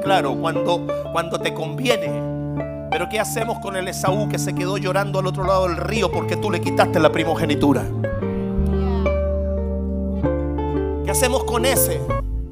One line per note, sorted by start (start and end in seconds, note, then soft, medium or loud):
0.00 0.88 D5 medium
0.05 2.05 D3 medium
0.05 0.55 D4 soft
0.05 2.63 F4 soft
0.05 0.55 A4 soft
0.55 2.56 D4 medium
0.55 1.40 C5 medium
0.89 1.05 D5 medium
1.05 1.89 E5 medium
1.41 2.95 A4 soft
1.90 2.57 D5 medium
2.06 4.06 D3 medium
2.57 4.05 D4 medium
2.57 2.92 E5 medium
2.92 3.41 G5 loud
3.41 4.92 F5 medium
4.07 6.14 D3 medium
4.57 6.12 D4 medium
5.45 6.13 F5 soft
5.96 6.14 A#4 medium
6.13 8.21 A2 medium
6.13 6.65 A4 medium
6.66 8.19 C#4 soft
6.66 7.53 A4 medium
7.00 7.18 A#4 medium
7.18 8.03 C#5 medium
7.54 8.20 G4 soft
8.04 8.21 C#5 medium
8.22 10.24 G3 medium
8.22 8.72 G4 soft
8.22 9.24 A#4 medium
8.73 10.22 G4 medium
9.06 10.24 D5 loud
9.58 10.23 A#4 soft
10.23 12.20 D3 medium
10.23 10.73 D4 soft
10.23 10.75 F4 soft
10.23 11.08 C5 medium
10.58 11.07 A4 medium
10.74 12.20 D4 medium
10.74 10.92 G4 medium
11.08 12.09 A4 medium
11.59 12.20 F4 soft
11.76 12.08 C3 medium
11.76 12.20 C5 medium
12.08 12.20 A#2 medium
12.08 12.20 C#5 medium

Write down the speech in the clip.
Claro, cuando, cuando te conviene. Pero ¿qué hacemos con el Esaú que se quedó llorando al otro lado del río porque tú le quitaste la primogenitura? ¿Qué hacemos con ese?